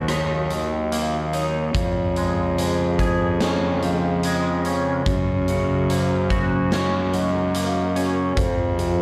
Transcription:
Already playing: fingered electric bass D#2, clean electric guitar D#3 A#3 F#4, analog synth pad D#3 F#3 A#3 F#4 A#4
0.08 clean electric guitar D#4, vibraphone C#5, cross-stick, closed hi-hat
0.50 clean electric guitar D#3, vibraphone D#5, closed hi-hat
0.92 clean electric guitar A#3, closed hi-hat
1.33 clean electric guitar D#4, vibraphone C#5, closed hi-hat
1.74 fingered electric bass F2, analog synth pad C#3 F3 G#3 F4 G#4, clean electric guitar F3, vibraphone C#5, kick, closed hi-hat
2.16 clean electric guitar G#3, closed hi-hat
2.57 clean electric guitar G#3, vibraphone C5, closed hi-hat
2.99 clean electric guitar G#4, kick, closed hi-hat
3.40 clean electric guitar C#4, vibraphone C#5, snare, closed hi-hat
3.82 clean electric guitar F3, closed hi-hat
4.23 clean electric guitar G#3, closed hi-hat
4.65 clean electric guitar C#4, vibraphone C#5, closed hi-hat
5.06 fingered electric bass F#2, clean electric guitar F#2, analog synth pad F#3 A#3 F#4 A#4, vibraphone C#5, kick, closed hi-hat
5.48 clean electric guitar C#3, closed hi-hat
5.89 clean electric guitar A#3, vibraphone C5, closed hi-hat
6.30 clean electric guitar F#4, kick, closed hi-hat
6.71 clean electric guitar C#4, vibraphone C#5, snare, closed hi-hat
7.13 clean electric guitar F#3, vibraphone D#5, closed hi-hat
7.54 clean electric guitar A#3, closed hi-hat
7.96 clean electric guitar C#4, vibraphone C#5, closed hi-hat
8.37 clean electric guitar F2, fingered electric bass F2, analog synth pad C3 F3 G#3 F4 G#4, vibraphone C5, kick, closed hi-hat
8.78 clean electric guitar C3, closed hi-hat

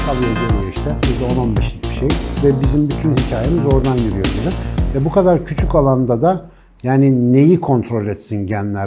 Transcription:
Already playing: clean electric guitar G#3 C4 F4 C5, downlifter
0.09 analog synth bass F1, closed hi-hat
0.22 analog synth bass F1, clean electric guitar G#3 C4 F4 C5, synth arpeggio sound C4, open hi-hat
0.36 analog synth bass F1, synth arpeggio sound F3, clean electric guitar G#3 C4 F4 C5, closed hi-hat
0.49 analog synth bass A#1, synth arpeggio sound A#3, kick, closed hi-hat
0.63 closed hi-hat
0.76 analog synth bass A#1, synth arpeggio sound F4, open hi-hat
0.89 analog synth bass A#1, synth arpeggio sound A#3, closed hi-hat
1.03 analog synth bass A#1, synth arpeggio sound A#3, kick, snare, closed hi-hat
1.16 analog synth bass A#1, closed hi-hat
1.29 analog synth bass A#1, synth arpeggio sound F4, open hi-hat, high tom
1.43 analog synth bass G#1, synth arpeggio sound A#3, closed hi-hat
1.56 analog synth bass A#1, synth arpeggio sound A#3, kick, closed hi-hat
1.70 closed hi-hat
1.83 analog synth bass A#1, synth arpeggio sound F4, open hi-hat
1.96 analog synth bass A#1, synth arpeggio sound A#3, closed hi-hat
2.10 analog synth bass A#1, synth arpeggio sound A#3, kick, snare, closed hi-hat
2.23 analog synth bass A#1, closed hi-hat
2.37 analog synth bass A#1, synth arpeggio sound F4, open hi-hat, high tom
2.50 analog synth bass A#1, synth arpeggio sound A#3, closed hi-hat
2.64 analog synth bass A#1, synth arpeggio sound A#3, kick, closed hi-hat
2.77 closed hi-hat
2.90 analog synth bass A#1, synth arpeggio sound F4, open hi-hat
3.04 analog synth bass A#1, synth arpeggio sound A#3, closed hi-hat
3.17 analog synth bass A#1, synth arpeggio sound A#3, kick, snare, closed hi-hat
3.31 analog synth bass A#1, closed hi-hat
3.44 analog synth bass A#1, synth arpeggio sound F4, kick, open hi-hat, high tom
3.57 analog synth bass A#2, synth arpeggio sound A#3, closed hi-hat
3.71 analog synth bass A#1, synth arpeggio sound A#3, kick, closed hi-hat
3.84 snare, closed hi-hat
3.98 analog synth bass G#1, synth arpeggio sound F4, open hi-hat
4.11 analog synth bass A#1, synth arpeggio sound A#3, closed hi-hat
4.24 analog synth bass G#1, synth arpeggio sound A#3, kick, snare, closed hi-hat
4.38 analog synth bass A#1, closed hi-hat
4.51 analog synth bass A#1, synth arpeggio sound F4, open hi-hat
4.64 analog synth bass A#1, synth arpeggio sound A#3, closed hi-hat
4.78 analog synth bass F1, synth arpeggio sound F3, kick, impact
5.58 analog synth bass F1, synth arpeggio sound F3, kick

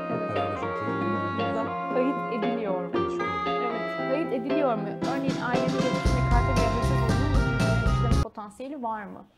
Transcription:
Already playing: tenor saxophone D#4
0.09 upright piano F3 C#4 A#4
0.36 upright piano F3 C#4 G#4, clean electric guitar A#4 C#5 F5
0.56 tenor saxophone C4
0.61 upright piano F3 C#4 A#4, tenor saxophone C#4, hollow-body jazz guitar A#4
0.75 hollow-body jazz guitar G#4
0.87 upright piano F3 C#4 A#4, hollow-body jazz guitar G4
1.02 hollow-body jazz guitar F4
1.12 upright piano F3 C#4 A#4, hollow-body jazz guitar D#4
1.27 hollow-body jazz guitar C#4
1.38 upright piano F3 C#4 A#4, clean electric guitar A#4 C#5 F5
1.64 upright piano F3 C#4 A#4, tenor saxophone F4
1.90 upright piano F3 C#4 G#4
2.16 upright piano F3 C#4 G#4
2.42 upright piano F3 C#4 G#4, clean electric guitar G#4 C#5 F5
2.68 upright piano F3 C#4 G#4
2.94 upright piano F3 C#4 A#4, hollow-body jazz guitar F4, tenor saxophone G4
3.20 upright piano F3 C#4 G#4, tenor saxophone G#4, hollow-body jazz guitar A#4
3.33 hollow-body jazz guitar G#4
3.46 upright piano F3 C#4 G#4, clean electric guitar G#4 C#5 F5
3.70 upright piano F3 C#4 G#4, tenor saxophone E4
3.98 upright piano E3 C4 G4
4.24 upright piano E3 C4 G4
4.49 upright piano E3 C4 G4, clean electric guitar G4 C5 E5
4.76 upright piano E3 C4 G4
5.02 upright piano E3 C4 E4, snare
5.27 upright piano E3 C4 E4, snare
5.52 upright piano E3 C4 G4, horn section E4 G4 C5, clean electric guitar G4 C5 E5, snare
5.67 snare
5.73 tenor saxophone G4
5.78 upright piano E3 C4 G4, horn section E4 G4 C5, tenor saxophone F4, snare
5.93 snare
6.05 fingered electric bass C2, upright piano E3 C4 E4, violin section G4 E5 A#5, kick, snare, closed hi-hat, tambourine
6.31 fingered electric bass G1, upright piano E3 C4 G4, kick, closed hi-hat, tambourine
6.56 upright piano E3 C4 A#4, clean electric guitar G4 C5 E5, snare, closed hi-hat, tambourine
6.70 snare
6.82 fingered electric bass C2, upright piano E3 C4 G4, closed hi-hat, tambourine
7.08 fingered electric bass G1, upright piano E3 C4 G4, tenor saxophone G4, snare, closed hi-hat, tambourine
7.33 fingered electric bass C3, upright piano E3 C4 G4, tenor saxophone A#4, kick, closed hi-hat, tambourine
7.59 fingered electric bass A#1, upright piano E3 C4 G4, clean electric guitar G4 C5 E5, snare, closed hi-hat, tambourine
7.86 fingered electric bass C2, upright piano E3 C4 G4, tenor saxophone G#4, kick, closed hi-hat, tambourine
8.11 fingered electric bass C#2, upright piano F3 C#4 G#4, violin section F4 C#5 G#5, kick, snare, closed hi-hat, tambourine

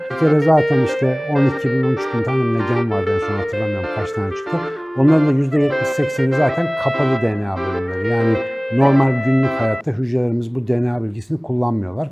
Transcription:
0.10 transistor combo organ C4 F4 G4, clarinet G4
0.27 clarinet A4
0.42 clarinet A#4
0.58 clarinet A#4
0.72 transistor combo organ D4 G4 A#4
0.89 clarinet C5
1.03 clarinet D5
1.35 transistor combo organ D4 G4 A#4, clarinet C5
1.51 clarinet A#4
1.66 clarinet A#4
1.83 clarinet A4
1.96 transistor combo organ D4 G4 A#4, clarinet G4
2.13 clarinet A#4
2.28 clarinet G4
2.59 transistor combo organ D4 G4 A#4, clarinet F4
2.76 clarinet G4
2.91 clarinet A4
3.07 clarinet A4
3.22 transistor combo organ D4 F4 A4
3.38 clarinet A#4
3.53 clarinet C5
3.83 transistor combo organ D4 F4 A4
4.00 clarinet A4
4.14 clarinet A4
4.31 clarinet G4
4.43 transistor combo organ D4 F4, clarinet G4
4.47 clarinet F4, transistor combo organ A4
4.63 clarinet A4
4.77 clarinet F4
5.07 transistor combo organ D4 F4 C5
5.52 clarinet E5
5.57 clarinet D5
5.70 transistor combo organ C4 E4 G4, clarinet C5
6.02 clarinet C5
6.18 clarinet A#4
6.32 transistor combo organ C4 E4 G4, clarinet C5
6.49 clarinet E5
6.94 transistor combo organ C4 E4 G4
7.56 transistor combo organ C4 E4 G4, clarinet G4
7.73 clarinet A4
7.88 clarinet A#4
8.04 clarinet A#4
8.19 transistor combo organ C4 E4 G4
8.35 clarinet C5
8.81 transistor combo organ C4 E4 G4, clarinet D5
8.96 clarinet E5
9.43 transistor combo organ C4 E4 G4

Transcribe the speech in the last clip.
Bir kere zaten işte 12 bin 13 bin tane gen vardı en son hatırlamıyorum kaç tane çıktı. Onların da %70-80'i zaten kapalı DNA bölümleri. Yani normal günlük hayatta hücrelerimiz bu DNA bilgisini kullanmıyorlar.